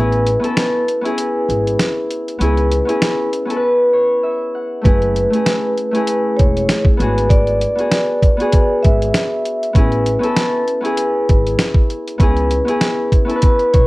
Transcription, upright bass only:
Already playing: A1
1.49 G#1
2.40 C#2
4.85 F#1
6.40 E1
7.00 G#1
8.85 G#1
9.75 A1
11.30 G#1
12.20 C#2
13.74 B1

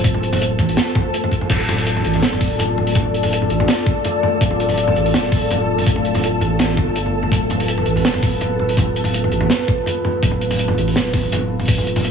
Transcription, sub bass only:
Already playing: D1
0.59 A1
1.50 D1
2.05 A1
2.23 D1
3.50 A1
4.41 D1
4.96 A1
5.14 D1
6.41 A1
6.77 F1
6.87 G1
7.32 D1
7.87 A1
8.05 D1
9.32 A1
10.23 D1
10.78 A1
10.96 D1

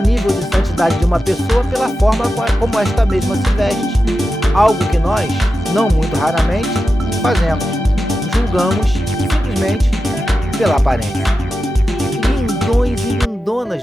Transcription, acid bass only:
0.05 G2
0.17 F3
0.29 G2
0.41 D3
0.53 G3
0.66 F2
0.90 G2
1.02 G1
1.15 A#2
1.27 G2
1.39 G2
1.51 G3
1.63 F2
2.00 G2
2.12 F3
2.24 G2
2.36 D3
2.48 G3
2.61 F2
2.85 G2
2.97 G1
3.10 F2
3.22 G2
3.34 G2
3.46 G3
3.59 F2
3.95 G2
4.07 F3
4.19 G2
4.32 D3
4.44 G3
4.56 F2
4.80 G2
4.92 G1
5.05 F2
5.17 G2
5.29 G2
5.41 G3
5.54 F2
5.90 G2
6.02 F3
6.14 G2
6.27 D3
6.39 G3
6.51 F2
6.76 G2
6.88 G1
7.00 F2
7.12 G2
7.24 G2
7.36 G3
7.49 F2
7.85 G2
7.98 F3
8.10 G2
8.22 D3
8.34 G3
8.46 F2
8.71 G2
8.83 G1
8.95 F2
9.07 G2
9.20 G2
9.32 G3
9.44 G2
9.56 F2
9.68 G2
9.80 G2
9.93 F3
10.05 G2
10.17 D3
10.29 G3
10.42 F2
10.66 G2
10.78 G1
10.90 F2
11.02 G2
11.15 G2
11.27 G3
11.39 F2
11.75 G2
11.88 F3
12.00 G2
12.12 D3
12.24 G3
12.37 F2
12.61 G2
12.73 G1
12.86 F2
12.97 G2
13.10 G2
13.22 G3

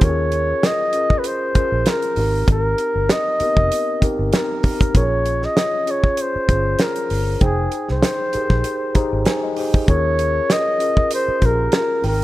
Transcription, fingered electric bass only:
0.01 D#2
1.55 muted fingered electric bass stroke
1.72 A#1
2.17 G#1
2.48 G#1
2.95 G1
3.40 muted fingered electric bass stroke
3.57 F1
4.02 muted fingered electric bass stroke
4.19 G1
4.95 A#1
6.36 muted fingered electric bass stroke
6.49 G1
7.11 G1
7.41 F1
7.90 C2
8.35 muted fingered electric bass stroke
8.50 A#1
8.95 muted fingered electric bass stroke
9.13 G#1
9.88 D#2
11.28 muted fingered electric bass stroke
11.42 A#1
12.04 G#1

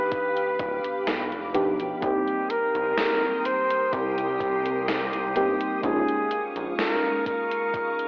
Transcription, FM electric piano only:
Already playing: F3 B3 D4 D#4 G4
1.54 F3 B3 D4 D#4 G4
2.01 G3 A#3 C4 D#4 G4
5.35 G3 A#3 C4 D#4 G4
5.82 G#3 A#3 C#4 D#4 F4

